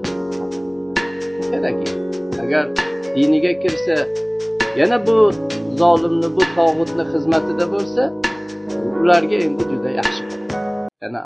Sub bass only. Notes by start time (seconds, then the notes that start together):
0.05 F#1
3.24 F#1
3.69 A1
5.52 A2
5.97 A1
6.67 B1
6.88 F#1
7.33 G#1
10.50 G#1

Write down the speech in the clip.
keyin qatl bo'ladi. Keragi yo'q. Agar diniga kirsa yana bu zolimni bu tog'utni xizmatida bo'lsa ularga endi juda yaxshi bo'ladi. Yana